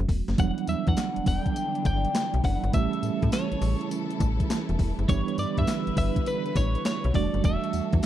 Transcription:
0.09 fm bass E1, kick, open hi-hat
0.28 fm bass F#1, snare, closed hi-hat
0.38 fm bass E1, string section D3 E3 D4 E4, tine electric piano E3 F#3 G3 B3 D4, clean electric guitar F#5, kick, closed hi-hat, tambourine
0.58 closed hi-hat
0.67 fm bass E2, clean electric guitar E5, closed hi-hat, tambourine
0.87 fm bass E2, clean electric guitar F#5, kick, closed hi-hat
0.97 snare, clap, closed hi-hat, tambourine
1.16 fm bass E1, closed hi-hat
1.26 fm bass E1, clean electric guitar F#5, kick, open hi-hat, tambourine
1.39 clean electric guitar G5
1.46 kick, closed hi-hat
1.56 closed hi-hat, tambourine
1.75 closed hi-hat
1.85 fm bass G1, clean electric guitar G5, kick, closed hi-hat, tambourine
2.05 closed hi-hat
2.15 snare, clap, closed hi-hat, tambourine
2.34 fm bass B1, closed hi-hat
2.44 fm bass F#1, clean electric guitar F#5, kick, open hi-hat
2.64 fm bass G1, closed hi-hat
2.73 fm bass A1, string section C#3 A4, tine electric piano E3 G3 A3 C#4 G4, clean electric guitar E5, kick, closed hi-hat, tambourine
2.93 closed hi-hat
3.03 fm bass A2, closed hi-hat, tambourine
3.22 fm bass A2, kick, closed hi-hat
3.32 clean electric guitar C#5, snare, clap, closed hi-hat, tambourine
3.52 fm bass A1, closed hi-hat
3.62 fm bass A1, open hi-hat, tambourine
3.81 closed hi-hat
3.91 closed hi-hat, tambourine
4.10 closed hi-hat
4.20 fm bass A1, kick, closed hi-hat, tambourine
4.40 kick, closed hi-hat
4.50 snare, clap, closed hi-hat, tambourine
4.69 fm bass E1, closed hi-hat
4.79 fm bass E1, kick, open hi-hat
4.99 fm bass F#1, closed hi-hat
5.08 fm bass G1, string section D3 B4, tine electric piano E3 G3 B3 D4 G4, clean electric guitar C#5, kick, closed hi-hat, tambourine
5.28 closed hi-hat
5.38 fm bass G2, clean electric guitar D5, closed hi-hat, tambourine
5.57 fm bass G2, clean electric guitar E5, kick, closed hi-hat
5.67 snare, clap, closed hi-hat, tambourine
5.87 fm bass G1, closed hi-hat
5.97 fm bass G1, clean electric guitar E5, kick, open hi-hat, tambourine
6.16 kick, closed hi-hat
6.26 clean electric guitar B4, closed hi-hat, tambourine
6.46 closed hi-hat
6.56 fm bass A1, clean electric guitar C#5, kick, closed hi-hat, tambourine
6.75 closed hi-hat
6.85 clean electric guitar C#5, snare, clap, closed hi-hat, tambourine
7.04 fm bass B1, closed hi-hat
7.14 fm bass E1, tine electric piano E3 G3 A3 D4 F#4, string section G3 F#4 A4, clean electric guitar D5, kick, open hi-hat
7.34 fm bass F#1, closed hi-hat
7.44 fm bass E1, clean electric guitar E5, kick, closed hi-hat, tambourine
7.64 closed hi-hat
7.73 fm bass E2, closed hi-hat, tambourine
7.93 fm bass E2, kick, closed hi-hat

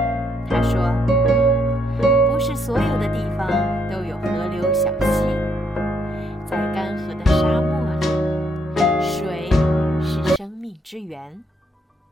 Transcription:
Already playing: fretless electric bass A#1, grand piano A#1 A#2 A#3 C#4 C5 D#5, nylon-string guitar F5
0.50 grand piano A#1 A#2 A#3 C#4 C5, fretless electric bass A#1, nylon-string guitar D#5
1.08 nylon-string guitar C#5
1.25 grand piano A#3 C#4 C#5, nylon-string guitar C#5
1.99 grand piano A#3 C#4 C#5, nylon-string guitar C#5
2.75 grand piano G#1 G#2 G#3 F4 C5, fretless electric bass G#1, nylon-string guitar D#5
3.48 grand piano G#3 F4 C5, nylon-string guitar F5
4.23 grand piano G#3 F4 D#5, nylon-string guitar D#5
4.62 nylon-string guitar C#5
4.99 fretless electric bass G#1, grand piano G#1 G#2 G#3 F4 C5, nylon-string guitar C5
5.76 grand piano G#3 F4 C5
6.52 grand piano G#3 F4 C5
7.25 fretless electric bass D#2, grand piano D#2 D#3 F#3 D#4 C#5, nylon-string guitar D#5, kick, closed hi-hat
8.01 grand piano F#3 D#4 C#5, cross-stick, closed hi-hat
8.76 grand piano F#3 D#4 G#4, cross-stick, closed hi-hat
8.80 nylon-string guitar F5
9.51 grand piano D#2 D#3 F#3 D#4 C#5, fretless electric bass D#2, kick, closed hi-hat
10.25 grand piano F#3 D#4 C#5, cross-stick, closed hi-hat
10.29 nylon-string guitar D#5

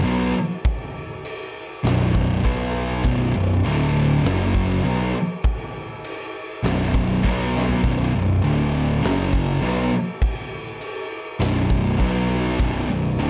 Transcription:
0.03 picked electric bass B1, distorted electric guitar B2 F#3 B3, crash
0.65 kick, crash
1.25 crash
1.83 picked electric bass B0, distorted electric guitar B1 F#2 B2, snare, crash
2.15 kick
2.44 picked electric bass B1, distorted electric guitar B2 F#3 B3, kick, crash
3.04 picked electric bass B0, distorted electric guitar B1 F#2 B2, kick, crash
3.35 picked electric bass B0, distorted electric guitar B1 F#2
3.64 picked electric bass D1, distorted electric guitar D2 A2 D3, crash
4.24 picked electric bass F#1, distorted electric guitar F#2 C#3 F#3, snare, crash
4.54 kick
4.83 picked electric bass B1, distorted electric guitar B2 F#3 B3, crash
5.44 kick, crash
6.04 crash
6.63 picked electric bass B0, distorted electric guitar B1 F#2 B2, snare, crash
6.94 kick
7.23 picked electric bass B1, distorted electric guitar B2 F#3 B3, kick, crash
7.57 snare
7.69 floor tom
7.83 picked electric bass B0, distorted electric guitar B1 F#2 B2, kick, crash
8.13 picked electric bass B0, distorted electric guitar B1 F#2
8.42 picked electric bass D1, distorted electric guitar D2 A2 D3, crash
9.02 picked electric bass F#1, distorted electric guitar F#2 C#3 F#3, snare, crash
9.33 kick
9.61 picked electric bass B1, distorted electric guitar B2 F#3 B3, crash
10.22 kick, crash
10.81 crash
11.40 picked electric bass B0, distorted electric guitar B1 F#2 B2, snare, crash
11.70 kick
11.99 picked electric bass B1, distorted electric guitar B2 F#3 B3, kick, crash
12.59 picked electric bass B0, distorted electric guitar B1 F#2 B2, kick, crash
12.90 picked electric bass B0, distorted electric guitar B1 F#2
13.19 picked electric bass D1, distorted electric guitar D2 A2 D3, crash

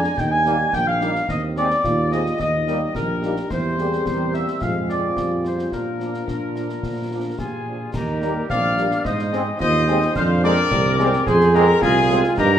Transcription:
Already playing: euphonium D4, woodwind section G#5
0.04 snare
0.18 tuba D#2, euphonium D#4, woodwind section G5, concert bass drum, snare
0.31 woodwind section G#5
0.46 french horn section G3 A#3 D#4, trombone section G3 A#3, trumpet section A#4, snare
0.73 tuba A#1, euphonium A#3, woodwind section G5, concert bass drum, snare
0.87 woodwind section F5
1.01 french horn section G3 A#3 D#4, trombone section G3 A#3, trumpet section A#4, snare
1.15 snare
1.29 tuba D#2, euphonium C4, woodwind section D#5, concert bass drum, snare
1.56 french horn section G#3 C4 D#4, trombone section G#3 C4, trumpet section G#4, woodwind section D5, snare
1.70 snare
1.84 tuba D#2, euphonium F4, concert bass drum, snare
2.12 trombone section G#3 C4, french horn section G#3 C4 D#4, trumpet section G#4, woodwind section D#5, snare
2.26 snare
2.39 tuba D#2, euphonium D#4, woodwind section D#5, concert bass drum, snare
2.67 french horn section G3 A#3 D#4, trombone section G3 A#3, trumpet section A#4, snare
2.95 tuba A#1, euphonium G4, woodwind section A#4, concert bass drum, snare
3.23 trombone section G3 A#3, french horn section G3 A#3 D#4, trumpet section A#4, snare
3.36 snare
3.50 tuba E2, french horn section G3 C4 G4, euphonium E4, trumpet section A#4, woodwind section C5, concert bass drum, snare, crash
3.78 trombone section G3 A#3, euphonium G#4, snare
3.92 snare
4.06 tuba E2, euphonium G4, concert bass drum, snare
4.34 trombone section G3 A#3, woodwind section E5, snare
4.48 snare
4.61 tuba F2, french horn section G#3 C4 F4, euphonium F4, trumpet section G#4, woodwind section F5, concert bass drum, snare
4.89 trombone section G#3 C4, woodwind section D5, snare
5.17 tuba F2, french horn section G3, concert bass drum, snare
5.45 trombone section G#3 C4, woodwind section C5, snare
5.59 snare
5.72 tuba A#2, french horn section F3 D4 F4, euphonium D4, woodwind section A#4, trumpet section A#4, concert bass drum, snare
6.00 trombone section F3 D4, snare
6.14 snare
6.28 tuba A#2, euphonium D4, concert bass drum, snare
6.56 trombone section F3 D4, snare
6.69 snare
6.83 tuba A#2, concert bass drum, snare
7.11 trombone section F3 D4, euphonium F4
7.38 tuba A#2, woodwind section F4, euphonium G4, trumpet section G#4, piccolo G#5, concert bass drum, snare
7.68 trombone section F3 D4
7.93 tuba D#2, euphonium D#4, woodwind section G4, trumpet section A#4, piccolo A#5, concert bass drum, snare, crash
8.22 french horn section G3 A#3 A#4, trombone section G3 A#3, snare
8.49 tuba A#1, euphonium C4, woodwind section D5, trumpet section F5, piccolo F6, concert bass drum, snare
8.77 trombone section G3 A#3, french horn section G3 A#3 A#4, euphonium D4, snare
8.91 snare
9.05 tuba G#2, euphonium D#4, woodwind section C5, trumpet section D#5, piccolo D#6, concert bass drum, snare
9.19 snare
9.33 trombone section G#3 C4, french horn section G#3 C4 G#4, snare
9.60 tuba D#2, euphonium F4, woodwind section C5, trumpet section D#5, piccolo D#6, concert bass drum, snare
9.88 trombone section G#3 C4, french horn section G#3 C4 G#4, euphonium D#4, snare
10.02 snare
10.15 tuba F2, euphonium D4, woodwind section C5, trumpet section F5, piccolo F6, concert bass drum, snare, crash
10.43 trombone section G#3 C4, french horn section G#3 C4 G#4, woodwind section A#4, trumpet section D5, piccolo D6, snare
10.71 tuba C2, euphonium C4, concert bass drum, snare
10.99 trombone section G#3 C4, french horn section G#3 C4 G#4, snare
11.13 snare
11.27 tuba F2, woodwind section G#4, euphonium G#4, trumpet section C5, piccolo C6, concert bass drum, snare
11.41 snare
11.54 french horn section G#3 C4 G#4, trombone section G#3 C4, woodwind section G4, trumpet section A#4, piccolo A#5, snare
11.81 tuba C2, euphonium F4, woodwind section F4, trumpet section G#4, piccolo G#5, concert bass drum, snare
12.10 trombone section G#3 C4, french horn section G#3 C4 G#4, snare
12.24 snare
12.38 tuba G2, euphonium D#4, woodwind section G4, trumpet section A#4, piccolo A#5, concert bass drum, snare, crash

